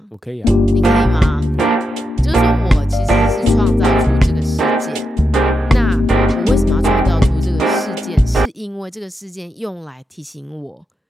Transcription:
0.44 1.02 G1 loud
0.44 3.42 A#3 medium
0.44 3.43 D4 medium
0.44 closed hi-hat medium
0.49 3.44 F4 medium
0.49 2.70 G4 medium
0.68 closed hi-hat soft
0.84 0.97 F3 medium
0.84 0.98 A#3 medium
0.84 0.98 D4 loud
0.84 0.98 G4 medium
0.84 closed hi-hat medium
1.05 1.21 A#1 medium
1.22 1.57 D2 medium
1.22 kick loud
1.22 cross-stick loud
1.22 closed hi-hat medium
1.42 closed hi-hat soft
1.59 1.73 F3 medium
1.59 1.73 A#3 medium
1.59 1.73 D4 medium
1.59 1.73 G4 loud
1.59 closed hi-hat medium
1.81 closed hi-hat soft
1.96 closed hi-hat medium
2.18 2.34 C2 medium
2.18 closed hi-hat soft
2.34 2.70 A#1 medium
2.34 2.48 F3 medium
2.34 2.48 A#3 medium
2.34 2.48 D4 medium
2.34 2.48 G4 medium
2.34 closed hi-hat medium
2.71 3.07 G1 medium
2.71 kick loud
2.71 cross-stick loud
2.71 closed hi-hat medium
2.92 3.08 D5 soft
2.92 3.09 F5 medium
2.92 closed hi-hat soft
3.08 3.29 G1 medium
3.08 3.23 F3 medium
3.08 3.23 A#3 medium
3.08 3.23 D4 loud
3.08 3.23 G4 medium
3.08 3.28 A#4 medium
3.08 3.29 D5 medium
3.08 closed hi-hat medium
3.29 3.48 G4 medium
3.29 3.65 A#4 medium
3.43 4.02 G#1 loud
3.43 5.66 A#3 medium
3.43 5.67 C4 medium
3.43 5.68 D#4 medium
3.43 closed hi-hat medium
3.49 5.69 G4 medium
3.66 closed hi-hat soft
3.83 3.97 D#3 medium
3.83 3.98 G#3 medium
3.83 3.98 C4 medium
3.83 3.98 G4 medium
3.83 closed hi-hat medium
4.04 4.22 C2 medium
4.04 closed hi-hat soft
4.21 4.57 D#2 medium
4.21 kick loud
4.21 cross-stick loud
4.21 closed hi-hat loud
4.42 closed hi-hat soft
4.58 4.73 D#3 medium
4.58 4.73 G#3 medium
4.58 4.73 C4 medium
4.58 4.73 G4 medium
4.58 closed hi-hat medium
4.80 closed hi-hat soft
4.95 closed hi-hat medium
5.17 5.36 D2 medium
5.17 closed hi-hat soft
5.34 5.70 C2 medium
5.34 5.48 D#3 medium
5.34 5.48 G#3 medium
5.34 5.48 C4 medium
5.34 5.48 G4 medium
5.34 closed hi-hat medium
5.71 6.07 G#1 medium
5.71 6.46 A#3 medium
5.71 6.45 C4 soft
5.71 6.47 D#4 soft
5.71 6.48 G4 medium
5.71 kick loud
5.71 cross-stick loud
5.71 closed hi-hat medium
5.92 closed hi-hat soft
6.09 6.29 G1 medium
6.09 6.23 D#3 medium
6.09 6.23 G#3 medium
6.09 6.23 C4 medium
6.09 6.24 G4 medium
6.09 closed hi-hat medium
6.29 cross-stick medium
6.29 closed hi-hat soft
6.45 7.02 F1 loud
6.45 8.45 G#3 medium
6.45 8.45 C4 medium
6.45 8.45 D#4 medium
6.45 closed hi-hat medium
6.51 8.33 G4 medium
6.67 closed hi-hat soft
6.84 6.98 D#3 medium
6.84 6.98 G#3 medium
6.84 6.99 C4 medium
6.84 6.99 G4 medium
6.84 closed hi-hat medium
7.05 7.21 G#1 medium
7.05 closed hi-hat soft
7.22 7.58 C2 medium
7.22 kick loud
7.22 cross-stick loud
7.22 closed hi-hat medium
7.43 closed hi-hat soft
7.60 7.73 D#3 medium
7.60 7.74 G#3 medium
7.60 7.74 C4 loud
7.60 7.74 G4 medium
7.60 closed hi-hat medium
7.81 closed hi-hat soft
7.97 closed hi-hat loud
8.17 8.34 A#1 medium
8.17 kick medium
8.17 closed hi-hat soft
8.35 8.45 G#1 medium
8.35 8.45 D#3 medium
8.35 8.45 G#3 medium
8.35 8.45 C4 medium
8.35 8.45 G4 medium
8.35 closed hi-hat medium

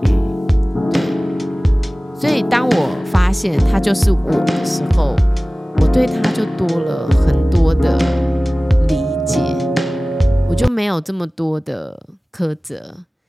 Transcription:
0.02 0.48 C#3 medium
0.02 0.48 F#3 medium
0.02 0.49 G#3 medium
0.02 kick loud
0.06 0.50 A3 medium
0.06 0.51 E4 medium
0.06 closed hi-hat medium
0.49 kick medium
0.49 closed hi-hat soft
0.75 1.75 C#3 medium
0.75 1.75 F#3 medium
0.75 1.76 G#3 medium
0.80 1.77 A3 medium
0.80 0.84 D#4 medium
0.88 1.81 E4 medium
0.94 snare loud
0.94 closed hi-hat medium
1.40 closed hi-hat medium
1.65 kick medium
1.65 closed hi-hat soft
1.83 closed hi-hat medium
2.23 3.12 C#3 medium
2.23 3.13 F#3 medium
2.23 3.14 G#3 medium
2.28 3.15 A3 medium
2.28 3.15 E4 medium
2.28 closed hi-hat medium
2.55 closed hi-hat soft
2.71 snare loud
2.71 closed hi-hat medium
3.15 kick medium
3.15 closed hi-hat medium
3.56 4.01 D#3 medium
3.56 4.02 F#3 medium
3.56 4.02 A3 medium
3.56 kick loud
3.60 4.03 C4 medium
3.60 4.04 F4 medium
3.60 closed hi-hat medium
4.03 kick medium
4.03 closed hi-hat soft
4.27 5.27 D#3 medium
4.27 5.28 F#3 medium
4.27 5.29 A3 medium
4.32 5.30 C4 medium
4.32 5.31 F4 medium
4.32 closed hi-hat soft
4.47 snare loud
4.47 closed hi-hat medium
4.91 kick medium
4.91 closed hi-hat medium
5.18 kick medium
5.18 closed hi-hat soft
5.37 closed hi-hat medium
5.75 6.65 D#3 medium
5.75 6.65 F#3 medium
5.75 6.66 A3 medium
5.75 kick medium
5.80 6.67 C4 medium
5.80 5.88 D#4 medium
5.80 closed hi-hat medium
5.88 6.71 F4 medium
6.08 closed hi-hat soft
6.24 snare loud
6.24 closed hi-hat medium
6.69 8.04 A#4 medium
6.69 closed hi-hat medium
7.08 8.67 C#2 loud
7.08 7.53 C#3 medium
7.08 7.54 F3 medium
7.08 7.55 G#3 medium
7.08 kick loud
7.12 7.56 C4 medium
7.12 7.57 D#4 medium
7.12 closed hi-hat medium
7.55 kick medium
7.55 closed hi-hat medium
7.80 8.80 C#3 medium
7.80 8.81 F3 medium
7.80 8.81 G#3 medium
7.84 8.82 C4 medium
7.84 8.83 F4 medium
7.99 8.91 C5 medium
7.99 snare medium
7.99 closed hi-hat medium
8.46 closed hi-hat medium
8.71 9.50 D#2 medium
8.71 kick medium
8.71 closed hi-hat soft
8.89 9.34 D#5 loud
8.89 closed hi-hat medium
9.29 10.18 C#3 medium
9.29 10.19 F3 medium
9.29 10.20 G#3 medium
9.33 10.21 C3 medium
9.33 10.21 F4 medium
9.33 10.68 C#5 medium
9.33 closed hi-hat medium
9.60 closed hi-hat soft
9.76 snare loud
9.76 closed hi-hat medium
10.20 10.60 F#1 medium
10.20 kick medium
10.20 closed hi-hat medium
10.61 10.68 G#1 loud
10.61 10.68 B2 medium
10.61 10.68 F#3 medium
10.61 kick loud

